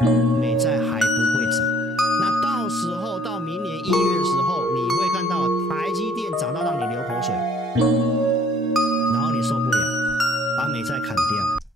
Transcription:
0.01 3.85 B2 medium
0.01 3.86 A#3 medium
0.01 3.87 D#4 medium
0.07 3.88 C#5 medium
1.01 2.00 F#6 loud
1.99 3.97 D#6 loud
3.88 7.72 F#3 medium
3.88 7.73 F4 medium
3.88 7.74 G#4 medium
3.93 7.75 A#4 medium
3.93 4.84 C#6 medium
4.90 7.26 C#6 medium
6.33 6.59 D#5 medium
6.61 6.80 F5 medium
6.82 7.07 F#5 medium
7.10 7.74 G#5 medium
7.75 11.58 B2 medium
7.75 11.58 A#3 medium
7.75 11.58 D#4 medium
7.81 11.58 C#5 medium
8.76 9.75 D#6 loud
9.72 10.22 F#6 loud
10.20 11.13 F6 loud
11.17 11.58 D#6 medium

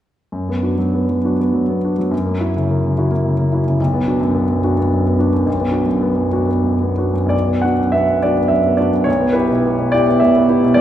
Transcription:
0.32 2.08 F#2 soft
0.49 0.73 B3 soft
0.63 0.76 D4 soft
0.63 0.77 F#4 soft
0.78 1.03 F#3 soft
0.94 1.18 B3 soft
1.09 1.33 F#3 soft
1.24 1.38 D4 soft
1.24 1.38 F#4 soft
1.40 1.63 B3 soft
1.53 1.77 F#3 soft
1.69 1.92 B3 soft
1.84 1.97 D4 soft
1.84 1.97 F#4 soft
1.99 2.13 F#3 soft
2.11 3.75 F#2 soft
2.25 2.49 A#3 soft
2.40 2.54 E4 soft
2.40 2.54 F#4 soft
2.56 2.78 C#3 soft
2.70 2.92 A#3 soft
2.85 3.06 C#3 soft
2.98 3.10 E4 soft
2.98 3.10 F#4 soft
3.11 3.33 A#3 soft
3.25 3.47 C#3 soft
3.39 3.60 A#3 soft
3.53 3.64 E4 soft
3.53 3.65 F#4 soft
3.67 3.80 C#3 soft
3.80 5.44 B1 soft
3.94 4.16 B3 soft
4.07 4.20 D4 soft
4.07 4.20 F#4 soft
4.20 4.44 F#2 soft
4.35 4.59 B3 soft
4.50 4.74 F#2 soft
4.64 4.78 D4 soft
4.64 4.78 F#4 soft
4.78 5.01 B3 soft
4.93 5.15 F#2 soft
5.06 5.28 B3 soft
5.19 5.32 D4 soft
5.19 5.32 F#4 soft
5.33 5.55 F#2 soft
5.46 7.25 B1 soft
5.59 5.82 B3 soft
5.71 5.85 D4 soft
5.71 5.86 F#4 soft
5.86 6.11 F#2 soft
6.01 6.26 B3 soft
6.16 6.42 F#2 soft
6.33 6.47 D4 soft
6.33 6.47 F#4 soft
6.48 6.74 B3 soft
6.64 6.92 F#2 soft
6.81 7.10 B3 soft
6.98 7.14 D4 soft
6.98 7.14 F#4 soft
7.14 7.31 F#2 soft
7.26 9.00 B1 soft
7.26 7.62 D5 medium
7.48 7.73 B3 soft
7.62 7.77 D4 soft
7.62 7.78 F#4 soft
7.62 7.93 F#5 medium
7.79 8.03 F#2 soft
7.92 8.18 B3 soft
7.92 8.22 E5 medium
8.10 8.33 F#2 soft
8.22 8.37 D4 soft
8.22 8.37 F#4 soft
8.22 8.51 D5 medium
8.38 8.60 B3 soft
8.48 8.73 F#2 soft
8.48 8.78 E5 medium
8.66 8.88 B3 soft
8.77 8.92 D4 soft
8.77 8.92 F#4 soft
8.77 9.06 D5 medium
8.92 9.07 F#2 soft
9.04 10.74 B1 soft
9.04 9.35 C#5 medium
9.20 9.44 B3 soft
9.33 9.49 E4 soft
9.33 9.49 G4 soft
9.33 9.92 B4 medium
9.50 9.74 B2 soft
9.66 9.88 B3 soft
9.79 10.02 B2 soft
9.92 10.07 E4 soft
9.92 10.07 G4 soft
9.92 10.21 D5 medium
10.08 10.30 B3 soft
10.20 10.44 B2 soft
10.20 10.77 E5 medium
10.36 10.59 B3 soft
10.49 10.62 E4 soft
10.49 10.62 G4 soft
10.63 10.78 B2 soft
10.74 10.80 B1 soft
10.74 10.80 D5 medium

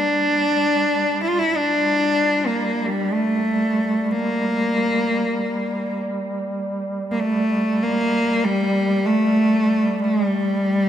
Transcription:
0.00 1.61 G3 soft
0.00 1.21 D4 medium
1.23 1.30 E4 medium
1.29 1.40 F4 medium
1.39 1.58 E4 medium
1.57 2.48 D4 medium
1.78 10.88 G3 soft
2.46 2.87 A#3 medium
2.86 3.15 G3 medium
3.13 4.13 A3 medium
4.11 5.98 A#3 medium
7.12 7.21 A#3 medium
7.20 7.84 A3 medium
7.83 8.46 A#3 medium
8.44 9.07 G3 medium
9.05 10.05 A3 medium
10.04 10.26 G#3 medium
10.26 10.88 G3 medium

